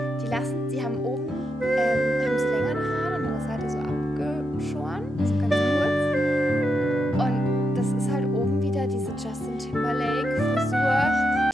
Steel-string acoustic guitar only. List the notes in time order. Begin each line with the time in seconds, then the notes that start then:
Already playing: C3 D4 G4
0.31 D4 G4
0.96 G4
1.28 D2 C4
1.63 F#4
1.95 D3
2.27 C4
2.59 A2
3.23 D2 C4
3.58 F#4
3.89 D3
4.21 C4
4.53 A2
5.18 G2 D4
5.50 F#4
5.83 D3
6.16 D4
6.49 A2
6.81 B2
7.12 C3 G3 D4 G4
7.46 G4
7.77 G3
8.09 G4
8.41 G2
9.06 D2 C4
9.41 F#4
9.73 D3
10.05 C4
10.37 A2
11.02 D2 C4
11.35 F#4